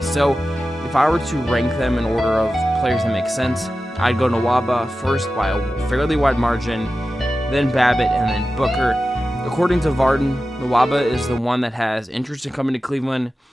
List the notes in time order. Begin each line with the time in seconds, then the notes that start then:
Already playing: B4
0.01 E2 E3 G#3 B3 D4 E4 E5 G#5 D6
0.05 D4 G#4 B4
0.37 E2
0.56 E3 B3 D4 G#4
1.09 D2 E3 B3 D4 G#4
1.46 E2 E3 B3 D4 G#4 D5
1.81 B1
1.99 B3 D4 G#4
2.18 D2 E5
2.35 B3 D4 G#4
2.53 E2 F#5
2.88 F#2 A3 E4 F#4 C#5 E5 F#5 E6
2.93 C#5
3.42 F#2 F#3 A3 E4 F#4 C#5
3.61 F#3
3.97 F#2 A3 E4 F#4 C#5
4.34 F#3 A3 E4 F#4 C#5
4.87 E4 F#4 C#5
5.04 F#2 B4
5.23 E4 F#4 C#5
5.40 A#1 B4
5.74 B1 F#3 A3 D4 F#4 B4 D6
5.79 A3 D4 F#4 B4
6.12 B1
6.30 B2 F#3 A3 D4 F#4
6.83 A1 F#3 A3 D4 F#4
7.19 B1 B2 F#3 A3 D4 F#4 D5
7.55 F#1
7.73 A3 D4 F#4
7.91 A1 F#5
8.08 A3 D4 F#4
8.26 B1 B2 F#3 A3 D#4 F#4 A5 D#6
8.30 F#4 B4
8.61 B1 F#5
9.15 B1 B2 F#3 A3 D#4 F#4
9.34 B2
9.69 B1 F#3 A3 D#4 F#4
10.05 B2 F#3 A3 D#4 F#4
10.59 A3 D#4 F#4
10.79 A4
10.95 A3 D#4 F#4
11.13 D#2 G#4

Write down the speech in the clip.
So if I were to rank them in order of players that make sense, I'd go Nwaba first by a fairly wide margin, then Babbitt, and then Booker. According to Vardon, Nwaba is the one that has interest in coming to Cleveland.